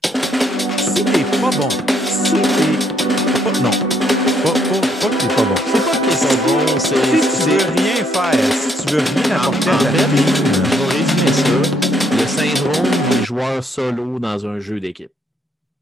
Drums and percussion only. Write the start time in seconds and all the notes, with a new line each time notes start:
0.04 kick, closed hi-hat, tambourine
0.14 snare
0.23 kick, snare, closed hi-hat, tambourine
0.32 snare
0.40 snare, closed hi-hat, tambourine
0.51 snare
0.59 closed hi-hat, tambourine
0.69 snare
0.78 closed hi-hat, tambourine
0.87 kick
0.96 kick, closed hi-hat, tambourine
1.06 snare
1.14 snare, closed hi-hat, tambourine
1.25 snare
1.32 snare, closed hi-hat, open hi-hat
1.52 closed hi-hat, tambourine
1.62 closed hi-hat
1.70 closed hi-hat, tambourine
1.79 kick
1.88 snare, open hi-hat, tambourine
2.06 snare, closed hi-hat, tambourine
2.25 closed hi-hat, tambourine
2.35 snare
2.44 snare, closed hi-hat, tambourine
2.49 snare, closed hi-hat
2.53 snare, closed hi-hat
2.57 snare, closed hi-hat
2.62 snare, closed hi-hat, tambourine
2.72 snare
2.81 closed hi-hat, tambourine
2.90 kick
2.98 kick, closed hi-hat, tambourine
3.09 snare
3.17 kick, snare, closed hi-hat, tambourine
3.26 snare
3.35 snare, closed hi-hat, tambourine
3.46 snare
3.54 closed hi-hat, tambourine
3.64 snare
3.72 closed hi-hat, tambourine
3.81 kick
3.91 kick, closed hi-hat, tambourine
4.00 snare
4.09 snare, closed hi-hat, tambourine
4.19 snare
4.26 snare, closed hi-hat, open hi-hat
4.36 snare
4.46 closed hi-hat, tambourine
4.55 snare, closed hi-hat
4.64 snare, tambourine
4.73 closed hi-hat
4.83 snare, open hi-hat, tambourine
5.01 kick, snare, closed hi-hat, tambourine
5.11 snare
5.20 kick, closed hi-hat, tambourine
5.29 snare
5.38 snare, closed hi-hat, tambourine
5.56 kick, snare, closed hi-hat, tambourine
5.66 snare
5.74 snare, open hi-hat, tambourine
5.93 kick, closed hi-hat, tambourine
6.02 snare
6.11 kick, snare, closed hi-hat, tambourine
6.21 snare
6.30 snare, closed hi-hat, tambourine
6.40 snare
6.48 closed hi-hat, tambourine
6.59 snare
6.67 closed hi-hat, tambourine
6.77 kick
6.84 kick, closed hi-hat, tambourine
6.95 snare
7.03 snare, closed hi-hat, tambourine
7.13 snare
7.22 snare, closed hi-hat, open hi-hat
7.40 closed hi-hat, tambourine
7.51 closed hi-hat
7.59 closed hi-hat, tambourine
7.68 kick
7.77 snare, open hi-hat, tambourine
7.96 snare, closed hi-hat, tambourine
8.14 closed hi-hat, tambourine
8.24 snare
8.32 snare, closed hi-hat, tambourine
8.38 snare, closed hi-hat
8.42 snare, closed hi-hat
8.46 snare, closed hi-hat
8.51 snare, closed hi-hat, tambourine
8.60 snare
8.69 closed hi-hat, tambourine
8.79 kick
8.87 kick, closed hi-hat, tambourine
8.98 snare
9.06 kick, snare, closed hi-hat, tambourine
9.16 snare
9.24 snare, closed hi-hat, tambourine
9.35 snare
9.43 closed hi-hat, tambourine
9.52 kick, snare
9.62 kick, closed hi-hat, tambourine
9.72 snare
9.80 snare, closed hi-hat, tambourine
9.90 snare
9.98 snare, closed hi-hat, tambourine
10.08 snare
10.17 snare, closed hi-hat, open hi-hat
10.27 snare, closed hi-hat
10.35 kick, closed hi-hat, tambourine
10.44 snare, closed hi-hat
10.53 kick, closed hi-hat, tambourine
10.64 snare
10.72 snare, open hi-hat, tambourine
10.90 kick, snare, closed hi-hat, tambourine
11.00 snare
11.08 kick, snare, closed hi-hat, tambourine
11.17 kick, snare, closed hi-hat
11.27 snare, closed hi-hat, tambourine
11.37 snare, closed hi-hat
11.45 snare, closed hi-hat, tambourine
11.64 kick, closed hi-hat, tambourine
11.73 kick
11.82 kick, closed hi-hat, tambourine
11.92 snare
12.00 kick, snare, closed hi-hat, tambourine
12.11 snare
12.19 snare, closed hi-hat, tambourine
12.29 snare
12.37 closed hi-hat, tambourine
12.47 snare
12.55 closed hi-hat, tambourine
12.65 kick
12.74 kick, closed hi-hat, tambourine
12.84 snare
12.93 snare, closed hi-hat, tambourine
13.02 snare
13.11 snare, closed hi-hat, open hi-hat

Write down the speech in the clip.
Si t'es pas bon, si t'es pas. Non. Pas, pas, pas que t'es pas bon. C'est pas que t'es pas Si- bon, c'est. Si tu veux rien faire, si tu veux rien apporter en à ta fait, team, Je vais résumer ça. Le syndrome des joueurs solo dans un jeu d'équipe.